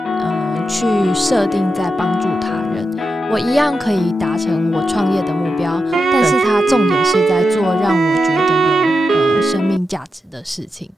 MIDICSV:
0, 0, Header, 1, 4, 480
1, 0, Start_track
1, 0, Key_signature, 3, "major"
1, 0, Tempo, 488599
1, 56, Time_signature, 4, 2, 24, 8
1, 9595, End_track
2, 0, Start_track
2, 0, Title_t, "Alto saxophone"
2, 0, Program_c, 0, 65
2, 5824, Note_on_c, 0, 66, 81
2, 6320, Note_on_c, 0, 68, 88
2, 6335, Note_off_c, 0, 66, 0
2, 6782, Note_on_c, 0, 66, 87
2, 6796, Note_off_c, 0, 68, 0
2, 7006, Note_off_c, 0, 66, 0
2, 7012, Note_on_c, 0, 69, 86
2, 7464, Note_off_c, 0, 69, 0
2, 7748, Note_on_c, 0, 64, 76
2, 8222, Note_on_c, 0, 66, 92
2, 8237, Note_off_c, 0, 64, 0
2, 8684, Note_on_c, 0, 64, 78
2, 8699, Note_off_c, 0, 66, 0
2, 8926, Note_off_c, 0, 64, 0
2, 8932, Note_on_c, 0, 68, 86
2, 9379, Note_off_c, 0, 68, 0
2, 9595, End_track
3, 0, Start_track
3, 0, Title_t, "Clean electric guitar"
3, 0, Program_c, 1, 27
3, 0, Note_on_c, 1, 52, 61
3, 49, Note_on_c, 1, 45, 63
3, 57, Note_on_c, 1, 66, 63
3, 299, Note_on_c, 1, 64, 59
3, 538, Note_off_c, 1, 52, 0
3, 541, Note_on_c, 1, 52, 62
3, 779, Note_off_c, 1, 66, 0
3, 800, Note_on_c, 1, 66, 54
3, 990, Note_off_c, 1, 45, 0
3, 1010, Note_on_c, 1, 50, 60
3, 1012, Note_off_c, 1, 66, 0
3, 1024, Note_on_c, 1, 66, 59
3, 1039, Note_off_c, 1, 64, 0
3, 1247, Note_on_c, 1, 64, 46
3, 1476, Note_off_c, 1, 52, 0
3, 1480, Note_on_c, 1, 54, 57
3, 1718, Note_off_c, 1, 66, 0
3, 1730, Note_on_c, 1, 66, 52
3, 1944, Note_off_c, 1, 66, 0
3, 1946, Note_off_c, 1, 54, 0
3, 1950, Note_on_c, 1, 45, 66
3, 1952, Note_off_c, 1, 50, 0
3, 1956, Note_on_c, 1, 66, 65
3, 1985, Note_off_c, 1, 64, 0
3, 2199, Note_on_c, 1, 64, 52
3, 2443, Note_on_c, 1, 52, 54
3, 2684, Note_off_c, 1, 66, 0
3, 2903, Note_off_c, 1, 45, 0
3, 2929, Note_on_c, 1, 59, 56
3, 2930, Note_off_c, 1, 52, 0
3, 2934, Note_on_c, 1, 52, 68
3, 2947, Note_off_c, 1, 64, 0
3, 2951, Note_on_c, 1, 64, 50
3, 2956, Note_on_c, 1, 68, 60
3, 3158, Note_off_c, 1, 68, 0
3, 3169, Note_on_c, 1, 68, 57
3, 3403, Note_off_c, 1, 59, 0
3, 3415, Note_on_c, 1, 59, 63
3, 3659, Note_off_c, 1, 68, 0
3, 3664, Note_on_c, 1, 71, 52
3, 3875, Note_off_c, 1, 59, 0
3, 3880, Note_off_c, 1, 71, 0
3, 3884, Note_off_c, 1, 64, 0
3, 3902, Note_on_c, 1, 45, 64
3, 4151, Note_on_c, 1, 64, 54
3, 4373, Note_off_c, 1, 52, 0
3, 4384, Note_on_c, 1, 52, 57
3, 4647, Note_on_c, 1, 66, 57
3, 4840, Note_off_c, 1, 45, 0
3, 4844, Note_off_c, 1, 64, 0
3, 4878, Note_off_c, 1, 66, 0
3, 4887, Note_on_c, 1, 50, 62
3, 4895, Note_on_c, 1, 66, 48
3, 5128, Note_on_c, 1, 64, 48
3, 5344, Note_off_c, 1, 50, 0
3, 5356, Note_on_c, 1, 50, 62
3, 5580, Note_off_c, 1, 52, 0
3, 5592, Note_off_c, 1, 50, 0
3, 5592, Note_on_c, 1, 52, 52
3, 5812, Note_off_c, 1, 64, 0
3, 5830, Note_off_c, 1, 52, 0
3, 5841, Note_on_c, 1, 42, 71
3, 5852, Note_on_c, 1, 61, 59
3, 6075, Note_off_c, 1, 61, 0
3, 6271, Note_off_c, 1, 42, 0
3, 6323, Note_on_c, 1, 47, 55
3, 6554, Note_off_c, 1, 47, 0
3, 6558, Note_on_c, 1, 49, 72
3, 6792, Note_off_c, 1, 49, 0
3, 6802, Note_on_c, 1, 50, 70
3, 6813, Note_on_c, 1, 62, 49
3, 7021, Note_off_c, 1, 62, 0
3, 7033, Note_on_c, 1, 62, 53
3, 7231, Note_off_c, 1, 50, 0
3, 7264, Note_on_c, 1, 54, 64
3, 7270, Note_on_c, 1, 57, 64
3, 7487, Note_off_c, 1, 66, 0
3, 7498, Note_on_c, 1, 66, 63
3, 7700, Note_off_c, 1, 54, 0
3, 7721, Note_off_c, 1, 62, 0
3, 7741, Note_off_c, 1, 66, 0
3, 7744, Note_off_c, 1, 57, 0
3, 7744, Note_on_c, 1, 52, 63
3, 7999, Note_on_c, 1, 59, 59
3, 8180, Note_off_c, 1, 52, 0
3, 8226, Note_off_c, 1, 59, 0
3, 8237, Note_on_c, 1, 59, 66
3, 8244, Note_on_c, 1, 64, 59
3, 8472, Note_off_c, 1, 64, 0
3, 8484, Note_on_c, 1, 64, 64
3, 8664, Note_off_c, 1, 59, 0
3, 8686, Note_off_c, 1, 64, 0
3, 8701, Note_on_c, 1, 52, 70
3, 8705, Note_on_c, 1, 61, 47
3, 8942, Note_on_c, 1, 64, 64
3, 9136, Note_off_c, 1, 52, 0
3, 9178, Note_off_c, 1, 61, 0
3, 9189, Note_on_c, 1, 57, 66
3, 9193, Note_on_c, 1, 61, 51
3, 9410, Note_off_c, 1, 64, 0
3, 9422, Note_on_c, 1, 64, 62
3, 9595, Note_off_c, 1, 57, 0
3, 9595, Note_off_c, 1, 61, 0
3, 9595, Note_off_c, 1, 64, 0
3, 9595, End_track
4, 0, Start_track
4, 0, Title_t, "Muted clean electric guitar strokes"
4, 2696, Note_on_c, 9, 29, 60
4, 2794, Note_off_c, 9, 29, 0
4, 3912, Note_on_c, 9, 29, 67
4, 4011, Note_off_c, 9, 29, 0
4, 6087, Note_on_c, 9, 29, 57
4, 6185, Note_off_c, 9, 29, 0
4, 7748, Note_on_c, 9, 29, 57
4, 7846, Note_off_c, 9, 29, 0
4, 9595, End_track
0, 0, End_of_file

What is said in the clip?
嗯，去设定在帮助他人，我一样可以达成我创业的目标，但是它重点是在做让我觉得有。呃，生命价值的事情。